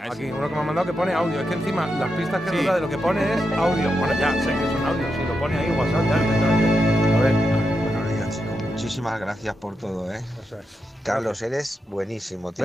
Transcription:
0.09 2.70 A1 soft
0.09 2.70 A2 soft
0.09 2.70 A3 soft
0.09 0.52 A3 soft
0.09 1.39 E4 soft
0.09 0.52 E4 soft
0.09 2.70 A4 soft
0.31 0.45 C#5 medium
0.31 0.36 C#5 medium
0.43 0.48 B4 soft
0.43 0.56 B4 medium
0.54 1.41 A3 soft
0.54 1.42 E4 soft
0.54 0.62 C#5 soft
0.54 0.75 C#5 medium
0.76 0.86 E5 medium
0.76 0.84 E5 medium
0.98 1.21 F#5 medium
0.98 1.20 F#5 medium
1.19 1.41 E5 medium
1.19 1.42 E5 medium
1.41 1.85 A3 medium
1.41 2.70 F#4 medium
1.41 1.85 F#4 medium
1.41 1.64 D5 medium
1.41 1.52 D5 medium
1.63 1.86 E5 medium
1.63 1.73 E5 medium
1.85 2.29 A3 medium
1.85 2.29 F#4 medium
1.85 2.07 F#5 medium
1.85 2.08 F#5 medium
2.07 2.29 C#5 medium
2.07 2.31 C#5 medium
2.30 2.72 A3 medium
2.30 2.73 F#4 medium
2.30 2.74 D5 medium
2.73 3.61 A1 medium
2.73 3.64 A1 medium
2.73 3.61 A2 medium
2.73 3.16 A3 medium
2.73 4.98 A3 medium
2.73 4.98 C#4 medium
2.73 3.16 E4 medium
2.73 4.98 A4 medium
2.95 3.06 C#5 medium
2.95 3.07 C#5 medium
3.07 3.18 B4 medium
3.07 3.19 B4 medium
3.17 3.61 A3 medium
3.17 3.61 E4 medium
3.17 3.39 C#5 loud
3.17 3.41 C#5 medium
3.39 3.51 E5 loud
3.39 3.51 E5 medium
3.52 3.57 E5 medium
3.52 3.63 E5 medium
3.62 4.08 F#1 medium
3.62 4.07 F#1 medium
3.62 4.08 F#2 medium
3.62 4.05 A3 medium
3.62 4.05 C#4 medium
3.62 3.87 F#5 loud
3.62 3.85 F#5 medium
3.85 4.07 G#5 loud
3.85 4.08 G#5 medium
4.07 5.26 E1 medium
4.07 4.74 E2 medium
4.07 5.27 E2 medium
4.07 4.52 A3 medium
4.07 4.52 C#4 medium
4.07 4.44 A5 medium
4.07 4.43 A5 medium
4.43 4.55 D5 medium
4.43 4.54 D5 medium
4.53 5.00 A3 medium
4.53 5.00 C#4 medium
4.53 4.79 E5 medium
4.53 4.78 E5 medium
4.77 5.00 C#5 medium
4.77 5.02 C#5 medium
5.00 5.09 E2 soft
5.00 5.26 G#3 medium
5.00 5.27 G#3 medium
5.00 5.25 D4 medium
5.00 5.27 D4 medium
5.00 5.27 F4 medium
5.00 5.49 B4 medium
5.00 5.50 B4 medium
5.10 5.17 E2 soft
5.18 5.26 E2 soft
5.27 5.34 E2 medium
5.35 5.43 E2 medium
5.50 8.72 A1 medium
5.50 8.72 A2 medium
5.50 5.58 A2 medium
5.50 8.72 A3 medium
5.50 8.73 A3 medium
5.50 8.73 C#4 medium
5.50 8.73 E4 medium
5.50 8.71 A4 medium
5.50 8.72 C#5 medium
5.50 8.72 A5 medium
5.50 tam-tam medium
5.59 5.66 A2 medium
5.66 5.74 A2 medium
5.74 5.81 A2 medium
5.81 5.89 A2 medium
5.89 5.96 A2 medium
5.97 6.05 A2 medium
6.05 6.12 A2 medium
6.12 6.20 A2 medium
6.20 6.28 A2 medium
6.28 6.35 A2 medium
6.35 6.43 A2 medium
6.43 6.51 A2 medium
6.51 6.59 A2 medium
6.59 6.66 A2 medium
6.67 6.74 A2 medium
6.74 6.82 A2 medium
6.82 6.89 A2 medium
6.89 6.97 A2 medium
6.97 7.05 A2 medium
7.05 7.13 A2 medium
7.13 7.21 A2 medium
7.21 7.28 A2 medium
7.28 7.36 A2 medium
7.36 7.44 A2 medium
7.44 7.51 A2 medium
7.51 7.59 A2 medium
7.59 7.66 A2 medium
7.66 7.74 A2 medium
7.74 7.81 A2 medium
7.81 7.88 A2 medium
7.89 7.97 A2 medium
7.97 8.04 A2 medium
8.04 8.12 A2 medium
8.12 8.19 A2 medium
8.19 8.27 A2 medium
8.27 8.34 A2 medium
8.34 8.42 A2 medium
8.42 8.50 A2 medium
8.51 8.58 A2 medium
8.59 8.66 A2 medium
8.66 8.74 A2 medium

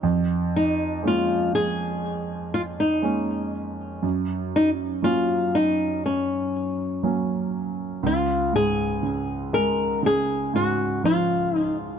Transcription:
0.03 3.99 F2 medium
0.56 1.06 D#4 medium
1.03 2.00 G#3 soft
1.03 2.00 A#3 soft
1.03 2.01 C#4 soft
1.07 1.55 F4 medium
1.55 2.54 G#4 medium
2.54 2.61 F4 medium
2.80 3.50 D#4 medium
3.02 4.00 G#3 soft
3.02 4.00 A#3 soft
3.02 4.00 C#4 soft
4.03 7.99 F#2 medium
4.56 4.69 D#4 medium
5.02 6.00 F#3 soft
5.02 6.00 A#3 soft
5.02 6.00 C#4 soft
5.02 5.55 F4 medium
5.55 6.05 D#4 medium
6.06 7.51 C#4 medium
7.03 8.00 F#3 soft
7.03 8.00 A#3 soft
7.03 8.01 C#4 soft
8.03 11.98 C#2 medium
8.03 8.55 F4 medium
8.53 10.49 G#2 soft
8.53 9.54 G#4 medium
9.03 10.01 C#3 soft
9.53 11.49 G#3 soft
9.53 10.00 A#4 medium
10.03 11.98 C#3 soft
10.03 10.55 G#4 medium
10.54 11.98 G#2 soft
10.54 11.05 F#4 medium
11.04 11.98 F3 soft
11.04 11.57 F4 medium
11.57 11.75 D#4 medium

